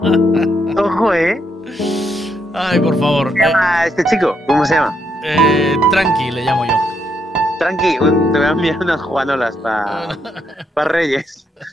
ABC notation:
X:1
M:4/4
L:1/8
Q:"Swing" 1/4=91
K:F#m
V:1 name="Grand piano"
z8 | z2 e2 f g a2 | b b a g a2 a a- | a3 z4 z |]
V:2 name="Grand piano"
[F,,F,A,E]4- [F,,F,A,E] [G,CF]3 | [B,,F,A,D]8 | [F,,E,A,F]8 | [F,,E,A,F]8 |]